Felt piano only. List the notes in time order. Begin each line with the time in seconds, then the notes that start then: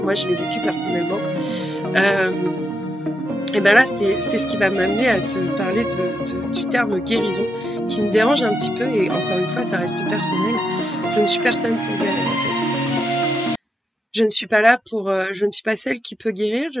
Already playing: F#4
0.39 D#4
0.63 D#4
1.12 D#4
1.36 D#4
1.84 F#4
2.33 D#4
2.57 D#4
3.06 D#4
3.29 C#4
3.78 F4
4.26 C#4
4.50 C#4
4.98 C#4
5.23 C#4
5.72 F4
6.20 C#4
6.44 C#4
6.92 C#4
7.16 F#4
7.64 F4
8.13 D#4
8.61 F#4
8.85 D#4
9.10 F#4
9.57 F4
10.06 D#4
10.55 F#4
10.79 D#4
11.03 F4
11.52 D#4
12.01 C#4
12.49 F4
12.74 C#4
12.97 F4
13.46 D#4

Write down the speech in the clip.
Moi, je l'ai vécu personnellement. et ben là, c'est ce qui va m'amener à te parler de, du terme guérison, qui me dérange un petit peu, et encore une fois, ça reste personnel. Je ne suis personne pour guérir, en fait. Je ne suis pas là pour, je ne suis pas celle qui peut guérir, je